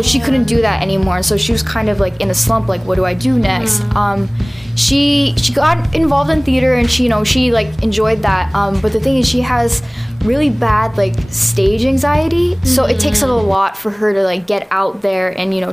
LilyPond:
<<
  \new Staff \with { instrumentName = "Fingered electric bass" } { \clef bass \time 4/4 \key ees \dorian \tempo 4 = 124 ees,8 ees16 ees16 ees,16 ees,16 ees8 ees,8 ees8 ees,8 bes,,8~ | bes,,8 bes,16 bes,16 bes,,16 bes,,16 bes,8 bes,,8 bes,8 bes,,8 bes,8 | bes,,8 bes,16 bes,16 bes,,16 bes,,16 bes,8 bes,,8 bes,8 bes,,8 bes,8 | ees,8 ees16 ees16 ees,16 ees,16 ees8 ees,8 ees8 ees,8 ees8 |
ees,8 ees16 ees16 ees,16 ees,16 ees8 ees,8 ees8 ees,8 bes,,8~ | bes,,8 bes,16 bes,16 bes,,16 bes,,16 bes,8 bes,,8 bes,8 bes,,8 bes,8 | f,,8 f,16 f,16 f,,16 f,,16 f,8 f,,8 f,8 f,,8 f,8 | }
  \new DrumStaff \with { instrumentName = "Drums" } \drummode { \time 4/4 <hh bd>8 hho16 hh16 <hh bd sn>8 hho16 hh16 <hh bd>8 hho16 hh16 <hh bd sn>8 hho16 hh16 | <hh bd>8 hho16 hh16 <hh bd sn>8 hho16 hh16 <hh bd>8 hho16 hh16 <hh bd sn>8 hho16 hh16 | <hh bd>8 hho16 hh16 <hh bd sn>8 hho16 hh16 <hh bd>8 hho16 hh16 <hh bd sn>8 hho16 hh16 | <hh bd>8 hho16 hh16 <hh bd sn>8 hho16 hh16 <hh bd>8 hho16 hh16 <hh bd sn>8 hho16 hh16 |
<hh bd>8 hho16 hh16 <hh bd sn>8 hho16 hh16 <hh bd>8 hho16 hh16 <hh bd sn>8 hho16 hh16 | <hh bd>8 hho16 hh16 <hh bd sn>8 hho16 hh16 <hh bd>8 hho16 hh16 <hh bd sn>8 hho16 hh16 | <hh bd>8 hho16 hh16 <hh bd sn>8 hho16 hh16 <hh bd>8 hho16 hh16 <bd sn>16 sn16 sn16 sn16 | }
>>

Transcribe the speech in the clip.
she couldn't do that anymore. And so she was kind of like in a slump, like what do I do next? Mm. Um, she she got involved in theater and she you know she like enjoyed that. Um, but the thing is she has really bad like stage anxiety. So it takes a lot for her to like get out there and you know